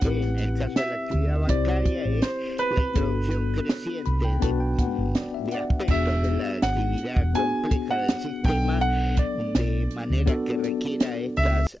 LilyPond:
<<
  \new Staff \with { instrumentName = "Grand piano" } { \time 4/4 \key e \minor \tempo 4 = 82 fis''4 e''4 d''4 c''8 b'8~ | b'2. r8 d''8 | e''4 fis''4 gis''8. fis''8. g''8 | fis''8 d''2. e''8 | }
  \new Staff \with { instrumentName = "Tine electric piano" } { \time 4/4 \key e \minor << { r1 | r4. b''16 g''16 a''16 g''16 fis''8 d''16 e''16 fis''8 | r1 | r1 | } \\ { <c' e' g' b'>4. r8 <c' e' g' c''>4. r8 | <b d' fis' a'>4. r8 <b d' fis' b'>4. r8 | <b d' fis' gis'>4. r8 <b d' fis' gis'>4. <fis b d' a'>8~ | <fis b d' a'>4 r4 <b d' fis' a'>4. r8 | } >> }
  \new Staff \with { instrumentName = "Fingered electric bass" } { \clef bass \time 4/4 \key e \minor a,,4 r8 d,8 c,8 r16 a,,16 r4 | g,,4 r8 c,8 b,,8 r16 g,,16 r4 | e,,8. r16 gis,,8 r16 e,,16 r4. b,,8~ | b,,8. r16 b,,8 r16 d,16 r4. cis,8 | }
  \new DrumStaff \with { instrumentName = "Drums" } \drummode { \time 4/4 <hh bd>16 sn16 hh8 <hh sn>8 hh8 <hh bd>8 <hh bd>8 <hh sn>8 hh16 bd16 | <hh bd>8 hh8 <hh sn>8 hh8 <hh bd>8 <hh bd>8 <hh sn>8 hh16 bd16 | <cymc bd>16 sn16 hh8 <hh sn>8 hh16 bd16 hh8 <hh bd>8 <hh sn>8 <hho bd>8 | hh8 <hh bd>8 <hh sn>8 hh8 <hh bd>8 hh8 <hh sn>8 hho8 | }
>>